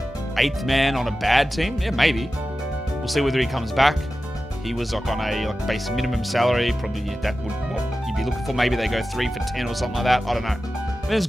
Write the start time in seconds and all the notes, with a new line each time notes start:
Already playing: G3 C4 E4 B4
0.00 B4 C5 D5 E5
0.15 A1 A2 G3 C4 E4 A4 C5 E5 G5, kick, cross-stick, closed hi-hat
0.28 B4 C5 E5 G5, closed hi-hat
0.40 D5, muted cavaquinho stroke, cross-stick, closed hi-hat
0.53 G3 C4 E4 C5 D#5 E5 G5, kick, closed hi-hat
0.69 A1 E3 E5, kick, cross-stick, closed hi-hat
0.84 G3 C4 E4 C5 E5 G5
0.96 A4 C5 E5 G5 A5, cross-stick, closed hi-hat
1.06 A2 C5 E5 G5, kick
1.10 F#5
1.24 A1 A2 A4 C5 E5 G5, kick, cross-stick, closed hi-hat
1.38 C5 E5 G5, cross-stick, closed hi-hat
1.50 G3 C4 E4, muted cavaquinho stroke, closed hi-hat
1.62 C5 E5 G5, kick, cross-stick, closed hi-hat
1.78 C2 E3, kick, closed hi-hat
1.92 G3 C4 E4 C5 E5 G5, cross-stick
2.04 A4 C5 E5 G5, closed hi-hat
2.17 A3 C4 F#4 C5 E5 G5, kick, cross-stick
2.32 D2 D3 D4 A4 C5 D5 F#5 A5, kick, cross-stick, closed hi-hat
2.48 A3 C4 F#4 A4 C5 F#5
2.59 F#4 C5 D5 F#5, muted cavaquinho stroke, cross-stick, closed hi-hat
2.72 A4 C5 F#5, kick, closed hi-hat
2.87 D2 A2 A3 C4 D4 F#4 A4 D5, kick, cross-stick, closed hi-hat
3.01 A4 C5 F#5
3.13 D4 E4 A4 C5 E5 F#5, cross-stick, closed hi-hat
3.24 D3 C5 F#5, kick
3.28 A4
3.41 D2 D3 A3 C4 D4 F#4 A4 C5 F#5, kick, cross-stick, closed hi-hat
3.56 A4 C5 F#5, cross-stick
3.68 D4 F#4 A4 D5, muted cavaquinho stroke, closed hi-hat
3.81 A3 C4 F#4 A4 C5 F#5, kick, cross-stick, closed hi-hat
3.96 D2 A2, kick, closed hi-hat
4.10 A4 C5 F#5, cross-stick, closed hi-hat
4.22 A3 C4 D4 F#4 A4 C5 F#5, closed hi-hat
4.35 A4 C5 F#5, kick, cross-stick, closed hi-hat
4.50 G1 G3 B3 D4 F#4 G4 B4 F#5, kick, cross-stick, closed hi-hat
4.64 G4 B4 F#5, closed hi-hat
4.76 muted cavaquinho stroke, cross-stick, closed hi-hat
4.88 B3 D4 F#4 G4 B4 F#5, kick, closed hi-hat
5.02 G1 D3 A#5, kick, cross-stick, closed hi-hat
5.06 B4 F#5 G5 B5
5.19 B3 D4 F#4 G4 B4 F#5
5.31 D4 G4 B4 D5 F#5 G5, cross-stick, closed hi-hat
5.42 G2 G4 B4 F#5, kick
5.59 G1 G3 B3 D4 E4 F#4 G4 B4 E5 F#5, kick, cross-stick, closed hi-hat
5.73 G4 B4 F#5, cross-stick, closed hi-hat
5.85 F#4 B4 D5 F#5, muted cavaquinho stroke, closed hi-hat
5.98 B3 D4 F#4 G4 B4 F#5, kick, cross-stick, closed hi-hat
6.14 G2 D3, kick, closed hi-hat
6.28 B3 D4 F#4 G4 B4 F#5, cross-stick
6.39 D4 E4 G4 B4 C5 E5 F#5, closed hi-hat
6.53 G4 B4 F#5, kick, cross-stick
6.68 C2 C3 B3 E4 G4 B4 C5 E5, kick, cross-stick, closed hi-hat
6.83 B4 C5 E5
6.95 muted cavaquinho stroke, cross-stick, closed hi-hat
7.07 B3 E4 G4 B4 C5 E5, kick, closed hi-hat
7.23 C2 G2, kick, cross-stick, closed hi-hat
7.38 B3 E4 G4 B4 C5 E5
7.48 E4 B4 C5 E5 F#5, cross-stick, closed hi-hat
7.60 C3 B4 C5 D#5 E5, kick
7.76 C2 C3 B3 E4 G4 B4 C5 E5, kick, cross-stick, closed hi-hat
7.90 B4 C5 E5 G5, cross-stick
8.01 A5, muted cavaquinho stroke, closed hi-hat
8.14 B3 E4 G4 B4 C5 E5 F#5, kick, cross-stick, closed hi-hat
8.31 A1 G2 G5, kick, closed hi-hat
8.44 B3 E4 G4 B4 C5 E5, cross-stick, closed hi-hat
8.55 E4 B4 C5 D5 E5, closed hi-hat
8.68 B4 C5 E5, kick, cross-stick, closed hi-hat
8.72 G5
8.83 G1 G3 B3 D4 G4 B4 F#5, kick, cross-stick, closed hi-hat
8.87 D4 F#4 F#5
9.00 G4 B4 F#5 G5, closed hi-hat
9.12 B3 D4 F#4 A5, muted cavaquinho stroke, cross-stick, closed hi-hat
9.25 G4 B4 F#5, kick, closed hi-hat
9.40 G1 D3 G5, kick, cross-stick, closed hi-hat
9.54 B3 D4 F#4 G4 B4 F#5
9.66 D4 G4 B4 D5 F#5, cross-stick, closed hi-hat
9.77 G2 B3 D4 F#4 G4 B4 F#5, kick
9.94 G1 G3 B3 D4 F#4 G4 B4 F#5 G5, kick, cross-stick, closed hi-hat
10.08 G4 B4 F#5, cross-stick, closed hi-hat
10.20 muted cavaquinho stroke, closed hi-hat
10.33 B3 D4 F#4 G4 B4 F#5, kick, cross-stick, closed hi-hat
10.49 C#2, kick, closed hi-hat
10.63 B3 D4 F#4 G4 B4 F#5, cross-stick
10.75 D4 G4 B4 F#5 G5, closed hi-hat
10.87 A3 C4 G4 B4 F#5, kick, cross-stick
11.03 D2 D3 D4 G4 C5 D5, kick, cross-stick, closed hi-hat
11.18 G4 C5 D5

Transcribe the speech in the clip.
eighth man on a bad team, yeah, maybe. We'll see whether he comes back. He was like on a like basic minimum salary, probably that would what you'd be looking for. Maybe they go three for ten or something like that. I don't know. And then there's